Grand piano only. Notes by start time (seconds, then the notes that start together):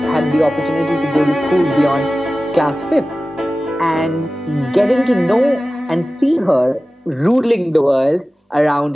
Already playing: G1 G2 C#4 E4 A4
0.02 C#4 E4 A4
0.30 C#4 E4 A4
0.58 C#4 E4 A4
0.86 C#4 E4 G4
1.14 C#4 E4 F#4
1.42 G1 G2 C#4 E4 A4
1.70 C#4 E4 A4
1.97 C#4 E4 A4
2.25 C#4 E4 A4
2.53 C#4 E4 G4
2.81 C#4 E4 G4
3.09 C#4 E4 G4
3.38 C#4 E4 A4
3.66 C#4 E4 B4
3.92 G2 G3 B3 D4
3.97 B4